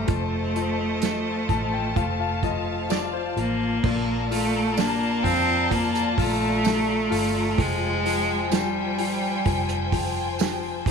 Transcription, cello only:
0.00 2.90 A3 medium
3.38 4.27 A#3 medium
4.31 4.79 A3 loud
4.78 5.24 A#3 medium
5.23 5.72 C4 loud
5.71 6.19 A#3 loud
6.18 7.61 A3 loud
7.60 8.55 G#3 loud
8.53 9.93 G3 medium

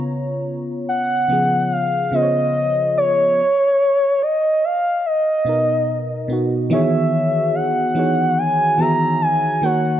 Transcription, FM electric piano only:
0.00 0.96 C#3 medium
0.00 0.97 B3 medium
0.00 0.98 F4 medium
0.00 0.98 C#5 loud
1.28 1.84 C#3 medium
1.28 1.85 F3 medium
1.28 1.85 B3 medium
1.33 1.86 G#4 medium
2.12 3.22 C#3 medium
2.12 3.23 B3 medium
2.12 3.23 F4 medium
2.16 2.22 C5 medium
2.22 3.27 C#5 medium
5.45 6.01 B2 medium
5.45 6.01 B3 medium
5.45 6.02 D#4 medium
5.49 6.03 A#4 medium
6.28 6.57 B2 medium
6.28 6.58 B3 medium
6.28 6.59 D#4 medium
6.33 6.59 F#4 medium
6.70 7.53 D#3 medium
6.70 7.52 E3 medium
6.70 7.52 B3 medium
6.70 7.53 F#4 medium
6.70 7.54 G#4 medium
6.74 7.54 C#5 loud
7.95 8.51 E3 medium
7.95 8.51 B3 medium
7.95 8.52 D#4 medium
7.95 8.52 F#4 medium
7.95 8.52 G#4 medium
7.99 8.53 C#5 medium
8.78 9.60 D#3 medium
8.78 9.60 E3 medium
8.78 9.61 B3 medium
8.78 9.62 F#4 medium
8.78 9.62 G#4 medium
8.82 9.62 E5 medium
9.62 10.00 D#3 medium
9.62 10.00 A#3 medium
9.62 10.00 F#4 medium
9.66 10.00 C#5 medium

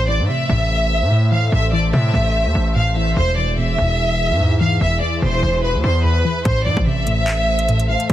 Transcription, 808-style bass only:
0.00 0.21 A1 loud
0.19 0.28 A2 loud
0.49 1.03 A1 loud
1.01 1.50 A2 loud
1.52 1.92 A1 loud
1.93 2.13 A2 loud
2.14 2.47 A1 loud
2.45 2.54 E2 loud
2.55 3.14 A1 loud
3.17 3.76 E1 loud
3.78 4.32 E1 loud
4.30 4.78 G#2 loud
4.81 5.01 E1 loud
5.22 5.42 E1 loud
5.43 5.76 E1 loud
5.74 5.83 E2 loud
5.84 6.23 E2 loud
6.45 6.67 A1 loud
6.66 6.76 A2 loud
6.77 7.96 A1 loud

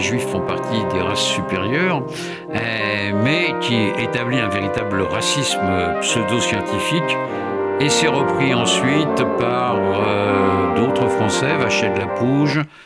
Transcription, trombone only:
0.00 0.34 G3 medium
0.33 0.65 F3 medium
0.63 0.94 G3 medium
0.95 1.26 G#3 medium
1.25 1.56 G3 medium
1.55 1.88 F3 medium
1.87 2.17 D#3 medium
2.18 2.32 F3 medium
2.48 2.62 D#3 medium
2.79 2.93 G3 medium
3.10 3.40 G3 medium
3.41 3.70 F3 medium
3.71 4.00 G3 medium
4.00 4.14 D#3 medium
4.30 4.44 D3 medium
4.60 4.74 D3 medium
4.90 5.19 D#3 medium
5.20 5.33 F3 medium
5.48 6.07 G3 medium
6.09 6.22 D#3 medium
6.37 6.67 F3 medium
6.68 6.81 G3 medium
6.98 7.29 C3 medium
7.27 7.56 A#2 medium
7.57 7.86 G3 medium
7.87 8.16 A#3 loud
8.16 8.46 F3 loud
8.48 8.91 F#3 loud
8.92 8.99 G3 loud
9.07 9.38 A3 loud
9.36 9.66 F#3 loud
9.67 10.05 G3 loud
10.27 10.69 C4 loud
10.72 10.87 A#3 loud
10.88 11.32 G3 loud
11.33 11.40 F3 medium
11.48 12.08 G3 loud
12.09 12.54 G3 medium

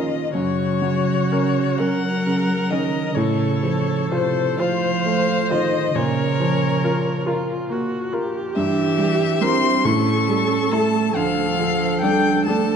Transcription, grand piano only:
0.00 0.31 A#2 soft
0.00 0.37 F3 soft
0.00 0.16 A#3 soft
0.00 0.37 C#4 soft
0.00 0.38 A#4 soft
0.35 3.12 F#2 soft
0.82 1.61 F#3 soft
1.31 1.76 C#4 soft
1.31 1.76 A#4 soft
1.79 2.22 C#4 soft
1.79 2.22 A#4 soft
2.27 2.98 C#3 soft
2.71 3.13 C#4 soft
2.71 3.13 A#4 soft
3.16 5.93 A2 medium
3.63 4.41 F3 soft
4.12 4.56 F4 soft
4.12 4.56 C5 soft
4.60 5.02 F4 soft
4.60 5.02 C5 medium
5.06 5.78 A3 soft
5.51 5.92 F4 soft
5.51 5.92 C5 soft
5.96 8.52 A#2 medium
6.40 7.10 F3 soft
6.84 7.24 F4 soft
6.84 7.24 A#4 medium
7.26 7.66 F4 medium
7.26 7.67 A#4 medium
7.70 8.39 A#3 soft
8.13 8.52 F4 soft
8.13 8.52 A#4 medium
8.56 9.80 G2 medium
8.99 9.67 G3 soft
9.42 9.81 E4 soft
9.42 9.81 A#4 medium
9.85 11.12 A2 medium
10.29 10.98 G3 soft
10.72 11.12 E4 soft
10.72 11.12 A4 medium
11.16 12.75 D2 medium
11.60 12.29 F3 soft
12.03 12.43 D4 soft
12.03 12.43 A4 soft
12.48 12.75 D4 soft
12.48 12.75 A4 medium

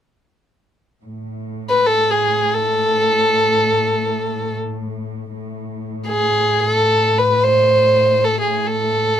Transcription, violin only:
1.69 1.88 B4 medium
1.86 2.12 A4 medium
2.10 2.56 G#4 medium
2.54 4.55 A4 medium
6.08 6.59 G#4 medium
6.59 6.70 G#4 medium
6.70 7.19 A4 medium
7.18 7.44 B4 medium
7.43 8.26 C5 medium
8.25 8.40 A4 medium
8.41 8.68 G#4 medium
8.67 9.19 A4 medium

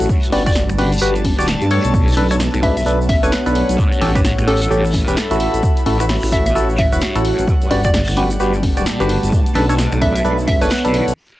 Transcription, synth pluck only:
0.32 0.41 D5 medium
0.46 0.52 D5 medium
2.63 2.72 E5 medium
2.77 2.83 E5 medium
3.09 3.20 E5 medium
3.23 3.39 B4 loud
4.48 4.57 A4 medium
4.62 4.67 A4 medium
6.32 6.41 E5 medium
6.46 6.52 E5 medium
6.78 6.90 E5 medium
7.71 7.80 D5 medium
7.85 7.91 D5 medium
10.02 10.11 E5 medium
10.16 10.21 E5 medium
10.48 10.59 E5 medium
10.62 10.78 B4 medium

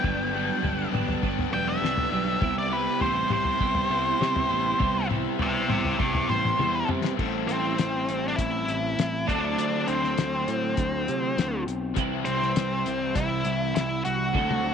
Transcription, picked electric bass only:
0.05 0.49 G1 loud
0.63 0.86 G1 medium
0.93 1.15 G1 medium
1.24 1.46 G1 loud
1.53 1.76 E1 loud
1.82 2.05 C2 medium
2.12 2.35 B1 medium
2.42 2.87 C2 loud
3.01 3.24 A1 medium
3.32 3.54 C2 medium
3.61 3.83 C2 loud
3.90 4.13 C2 medium
4.21 4.43 C3 medium
4.50 4.73 A1 medium
4.81 5.25 C2 loud
5.41 5.63 C2 loud
5.71 5.93 C2 medium
6.00 6.22 C2 loud
6.30 6.52 A1 medium
6.60 6.82 E2 medium
6.89 7.12 C3 medium
7.19 7.45 A1 medium
7.49 7.75 A1 medium
7.80 8.05 A1 medium
8.08 8.34 A1 medium
8.39 8.65 A1 loud
8.68 8.94 A1 medium
8.98 9.24 A1 medium
9.29 9.54 D2 medium
9.58 9.84 D2 medium
9.88 10.14 D2 medium
10.18 10.44 D2 medium
10.48 10.74 A2 medium
10.78 11.04 D2 medium
11.09 11.34 C3 medium
11.37 11.63 D2 medium
11.67 11.93 B1 medium
11.97 12.23 C2 loud
12.27 12.53 C2 loud
12.56 12.82 C2 medium
12.87 13.12 C2 medium
13.16 13.42 C2 medium
13.46 13.71 C2 loud
13.75 14.01 C2 medium
14.06 14.31 C2 medium
14.35 14.61 D2 loud
14.65 14.73 D2 medium

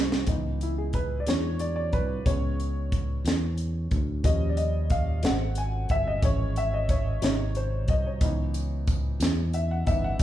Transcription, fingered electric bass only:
0.00 0.25 C2 medium
0.28 1.23 C#2 medium
1.27 1.95 E2 medium
1.93 2.23 C2 medium
2.26 3.21 C#2 medium
3.24 3.87 E2 medium
3.92 4.22 D2 medium
4.24 5.25 D#2 medium
5.23 5.86 G#1 medium
5.90 6.20 G1 medium
6.23 7.18 G#1 loud
7.22 7.89 G#1 medium
7.89 8.19 C2 medium
8.21 9.16 C#2 medium
9.20 9.82 E2 medium
9.88 10.17 G1 medium

